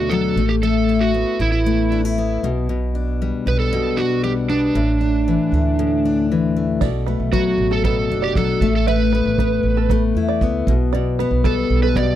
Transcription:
Already playing: upright bass D2, steel-string acoustic guitar B2 A3 D4, electric slide guitar F#4
0.10 steel-string acoustic guitar F#3, electric slide guitar A4
0.36 upright bass A1, steel-string acoustic guitar A3
0.49 electric slide guitar G4
0.63 steel-string acoustic guitar A3, electric slide guitar A4
0.89 steel-string acoustic guitar E4
1.01 electric slide guitar F#4
1.14 steel-string acoustic guitar B3
1.39 upright bass A1, steel-string acoustic guitar B3, electric slide guitar E4
1.52 electric slide guitar E4
1.66 steel-string acoustic guitar A3
1.92 steel-string acoustic guitar D4
2.05 steel-string acoustic guitar E4
2.18 steel-string acoustic guitar B3
2.43 upright bass B1, steel-string acoustic guitar B2
2.69 steel-string acoustic guitar B2
2.95 steel-string acoustic guitar D4
3.22 steel-string acoustic guitar G3
3.46 upright bass B1, steel-string acoustic guitar B3, electric slide guitar B4
3.59 electric slide guitar A4
3.73 steel-string acoustic guitar B2
3.97 steel-string acoustic guitar D4, electric slide guitar F#4
4.24 steel-string acoustic guitar G3, electric slide guitar G4
4.49 steel-string acoustic guitar B3, electric slide guitar D4
4.75 upright bass A1, steel-string acoustic guitar A2
5.01 steel-string acoustic guitar D4
5.28 steel-string acoustic guitar E3
5.52 upright bass D2, steel-string acoustic guitar A3
5.79 steel-string acoustic guitar A2
6.05 steel-string acoustic guitar D4
6.32 steel-string acoustic guitar E3
6.56 steel-string acoustic guitar A3
6.81 upright bass B1, steel-string acoustic guitar B2, five-string banjo D5, kick, crash
7.06 steel-string acoustic guitar A3, five-string banjo B4
7.20 upright bass B1
7.32 steel-string acoustic guitar F#3, electric slide guitar F#4, five-string banjo B4, kick
7.58 upright bass A1
7.71 five-string banjo A4, electric slide guitar A4
7.84 steel-string acoustic guitar B2, electric slide guitar A4, five-string banjo B4, kick
8.10 upright bass F#1, steel-string acoustic guitar D4
8.22 electric slide guitar G4, five-string banjo D5
8.35 upright bass B1, steel-string acoustic guitar F#3, electric slide guitar A4, kick
8.61 upright bass A1, steel-string acoustic guitar A3, kick
8.76 electric slide guitar A4
8.87 steel-string acoustic guitar A3, electric slide guitar B4, five-string banjo E5
9.12 steel-string acoustic guitar B3, five-string banjo B4
9.25 upright bass A1
9.38 steel-string acoustic guitar B3, five-string banjo B4, kick
9.63 upright bass A1
9.77 five-string banjo A4
9.90 steel-string acoustic guitar A3, five-string banjo B4, kick
10.15 upright bass E2, steel-string acoustic guitar E4
10.29 five-string banjo D5
10.41 upright bass C#2, steel-string acoustic guitar B3, kick
10.67 upright bass B1, steel-string acoustic guitar B2, kick
10.93 steel-string acoustic guitar B2, five-string banjo D5
11.19 steel-string acoustic guitar B3, five-string banjo B4
11.31 upright bass B1
11.44 steel-string acoustic guitar G3, electric slide guitar A4, five-string banjo B4, kick
11.70 upright bass B1
11.83 five-string banjo A4, electric slide guitar B4
11.96 steel-string acoustic guitar B2, five-string banjo B4, electric slide guitar D5, kick

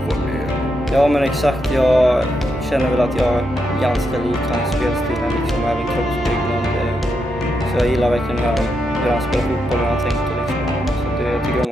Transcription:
Already playing: fingered electric bass D2, clean electric guitar D3 C4, cello C4, felt piano C5
0.10 clean electric guitar G3, cello C4, kick, floor tom
0.48 clean electric guitar C4, felt piano D5, floor tom
0.88 clean electric guitar D3, felt piano A4, kick
1.26 clean electric guitar C4, floor tom
1.62 fingered electric bass D2, clean electric guitar D3, cello D4, felt piano D5, kick, floor tom
2.02 cello A3, clean electric guitar A3
2.22 floor tom
2.41 clean electric guitar D3, felt piano C5, kick
2.79 cello C4, clean electric guitar C4, felt piano C5, floor tom
3.18 clean electric guitar A3, kick, floor tom, mid tom
3.56 clean electric guitar C4, cello D4, felt piano D5, floor tom, mid tom
3.95 clean electric guitar D3, cello C4, felt piano A4, kick
4.34 clean electric guitar C4, cello D4, floor tom
4.53 mid tom
4.71 fingered electric bass D2, clean electric guitar D3, cello D4, felt piano D5, kick, floor tom
5.10 clean electric guitar F3, cello E4
5.30 floor tom
5.49 clean electric guitar F3, cello F4, felt piano C5, kick
5.87 clean electric guitar D4, felt piano C5, floor tom
6.25 clean electric guitar A#3, kick, floor tom, mid tom
6.64 clean electric guitar D4, felt piano D5, floor tom, mid tom
7.02 clean electric guitar F3, cello A#3, felt piano A#4, kick
7.41 clean electric guitar D4, floor tom
7.61 mid tom
7.80 fingered electric bass D2, clean electric guitar D3, cello A3, felt piano D5, kick, floor tom
8.17 clean electric guitar A3
8.38 floor tom
8.57 clean electric guitar D3, cello D4, felt piano C5, kick
8.95 clean electric guitar C4, felt piano C5, floor tom
9.33 clean electric guitar A3, cello C4, kick, floor tom, mid tom
9.71 clean electric guitar C4, cello D4, felt piano E5, floor tom, mid tom
10.10 clean electric guitar D3, felt piano A4, kick
10.48 cello C4, clean electric guitar C4, floor tom
10.68 mid tom
10.86 fingered electric bass D2, clean electric guitar D3, cello D4, felt piano D5, kick, floor tom
11.26 clean electric guitar G3
11.45 floor tom

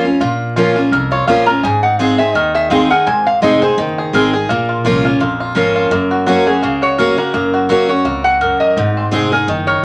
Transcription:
Already playing: steel-string acoustic guitar F2
0.04 steel-string acoustic guitar C#4 F4
0.20 upright bass A#1, steel-string acoustic guitar A#2, five-string banjo F4
0.56 steel-string acoustic guitar F3 A#3 C#4 F4, five-string banjo F4
0.76 five-string banjo A#3, steel-string acoustic guitar C#4 F4
0.91 upright bass C2, steel-string acoustic guitar F2, five-string banjo A#4
1.12 five-string banjo F4, resonator guitar played with a steel bar C#5
1.27 upright bass A#1, steel-string acoustic guitar F3 A#3 C#4 F4, five-string banjo A#3, resonator guitar played with a steel bar F5
1.46 steel-string acoustic guitar F4, five-string banjo A#4, resonator guitar played with a steel bar A#5
1.50 steel-string acoustic guitar C#4
1.63 upright bass G#1, steel-string acoustic guitar G#2, five-string banjo G#4, resonator guitar played with a steel bar G#5
1.83 five-string banjo D#4, resonator guitar played with a steel bar F#5
1.99 steel-string acoustic guitar G#3 C4 D#4 G#4, five-string banjo G#4, resonator guitar played with a steel bar F5
2.18 five-string banjo C4, steel-string acoustic guitar D#4 G#4, resonator guitar played with a steel bar E5
2.35 upright bass D#2, steel-string acoustic guitar D#3, five-string banjo A#4, resonator guitar played with a steel bar D#5
2.55 five-string banjo G#4, resonator guitar played with a steel bar E5
2.70 steel-string acoustic guitar G#3 C4 D#4 G#4, five-string banjo C4, resonator guitar played with a steel bar F5
2.90 steel-string acoustic guitar D#4 G#4, five-string banjo A#4, resonator guitar played with a steel bar F#5
3.06 upright bass G#1, steel-string acoustic guitar G#2, five-string banjo C4, resonator guitar played with a steel bar G#5
3.26 resonator guitar played with a steel bar F5
3.42 upright bass F1, steel-string acoustic guitar G#3 C4 D#4 G#4, five-string banjo G#4, resonator guitar played with a steel bar D#5
3.62 five-string banjo C4, steel-string acoustic guitar D#4 G#4, resonator guitar played with a steel bar C5
3.77 upright bass F#1, steel-string acoustic guitar D#3, five-string banjo D#4
3.98 five-string banjo G#4
4.13 upright bass G#1, steel-string acoustic guitar G#3 C4 D#4 G#4, five-string banjo A#4
4.33 steel-string acoustic guitar D#4 G#4, five-string banjo G#4
4.49 upright bass A#1, steel-string acoustic guitar A#2, five-string banjo A#3
4.69 five-string banjo F4
4.84 upright bass C2, steel-string acoustic guitar F3 A#3 C#4 F4, five-string banjo F4
5.04 five-string banjo A#3, steel-string acoustic guitar C#4 F4
5.20 upright bass A#1, steel-string acoustic guitar F2, five-string banjo F4
5.40 five-string banjo F4
5.55 upright bass G#1, steel-string acoustic guitar F3 A#3 C#4 F4, five-string banjo A#4
5.76 five-string banjo F4
5.91 upright bass F#1, steel-string acoustic guitar F#2, five-string banjo A#3
6.11 five-string banjo F#4
6.26 steel-string acoustic guitar F#3 A#3 C#4 F#4, five-string banjo F#4
6.46 steel-string acoustic guitar C#4 F#4, five-string banjo F#4, resonator guitar played with a steel bar G#4
6.62 upright bass C#2, steel-string acoustic guitar C#3, five-string banjo A#3
6.82 five-string banjo F#4, resonator guitar played with a steel bar C#5
6.98 steel-string acoustic guitar F#3 A#3 C#4 F#4, five-string banjo A#4
7.18 five-string banjo A#3, steel-string acoustic guitar C#4 F#4, resonator guitar played with a steel bar A#4
7.34 upright bass F#1, steel-string acoustic guitar F#2, five-string banjo A#3
7.54 five-string banjo F#4
7.69 steel-string acoustic guitar F#3 A#3 C#4 F#4, five-string banjo F#4
7.89 steel-string acoustic guitar C#4 F#4, five-string banjo F#4, resonator guitar played with a steel bar C#5
8.05 upright bass C#2, steel-string acoustic guitar F2, five-string banjo A#3
8.24 five-string banjo F#4, resonator guitar played with a steel bar F#5
8.41 steel-string acoustic guitar F#2, five-string banjo A#4
8.60 five-string banjo A#3, resonator guitar played with a steel bar D#5
8.76 upright bass G#1, steel-string acoustic guitar G#2, five-string banjo D#4
8.97 five-string banjo C4
9.11 upright bass F1, steel-string acoustic guitar G#3 C4 D#4 G#4, five-string banjo G#4
9.32 steel-string acoustic guitar D#4 G#4, five-string banjo A#4
9.47 upright bass F#1, steel-string acoustic guitar D#3, five-string banjo D#4
9.67 five-string banjo A#4, resonator guitar played with a steel bar C#5

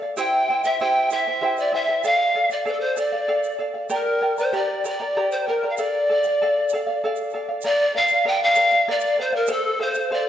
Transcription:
0.02 charango D5 F5
0.17 charango E4 G4 C5 E5 G5, pan flute G5, shaker
0.49 charango E4 C5 E5 G5
0.64 charango E4 C5 G5, pan flute E5, shaker
0.79 charango E4 G4 C5 E5 G5, pan flute G5, shaker
1.10 charango E4 C5 E5 G5, pan flute E5, shaker
1.27 charango E4 C5 G5
1.41 charango E4 G4 C5 E5 G5
1.58 pan flute D5, shaker
1.73 charango E4 C5 E5 G5, pan flute E5
1.88 charango E4 C5 G5
2.04 charango A4 D5 F5, pan flute F5, shaker
2.35 charango A4 D5 F5
2.50 pan flute D5, charango D5 F5, shaker
2.65 charango A4 D5 F5, pan flute C5, shaker
2.72 pan flute A4
2.80 pan flute C5
2.97 charango A4 D5 F5, pan flute D5, shaker
3.01 pan flute D5
3.12 charango D5 F5
3.28 charango A4 D5 F5
3.44 shaker
3.59 charango A4 D5 F5
3.74 charango D5 F5
3.90 charango G4 A#4 D5 G5 A#5, pan flute A#4, shaker
3.94 pan flute A#4
4.21 charango A#4 D5 G5 A#5
4.38 charango A#4 D5 A#5, pan flute C5, shaker
4.53 charango G4 A#4 D5 G5 A#5, pan flute D5, shaker
4.84 charango A#4 D5 G5 A#5, pan flute D5, shaker
5.00 charango A#4 D5 A#5
5.17 charango G4 A#4 D5 G5 A#5
5.32 pan flute C5, shaker
5.47 pan flute A#4, charango A#4 D5 G5 A#5
5.63 charango A#4 D5 A#5
5.70 pan flute F5
5.77 charango A4 D5 F5, pan flute D5, shaker
5.82 pan flute D5
6.09 charango A4 D5 F5
6.24 charango D5 F5, shaker
6.42 charango A4 D5 F5
6.69 charango A4, shaker
6.74 charango D5 F5
6.87 charango D5 F5
7.04 charango A4 D5 F5
7.16 shaker
7.30 charango A4, shaker
7.34 charango D5 F5
7.49 charango D5 F5
7.62 charango A#4 D5 F5, shaker
7.66 pan flute D5
7.95 charango A#4 D5 F5, pan flute F5
8.08 charango F5, shaker
8.12 charango D5
8.25 charango A#4 D5 F5, pan flute G5
8.43 pan flute F5
8.55 charango A#4 D5 F5, shaker
8.70 charango D5 F5, shaker
8.88 charango A#4 D5 F5, pan flute D5
9.00 shaker
9.18 charango A#4 D5 F5, pan flute C5
9.33 pan flute A#4, charango D5 F5
9.47 charango A4 C5 F5, shaker
9.51 pan flute A4
9.80 charango A4 C5 F5, pan flute C5
9.85 pan flute C5
9.94 charango C5 F5, shaker
10.11 charango A4 C5 F5, pan flute D5
10.16 pan flute D5

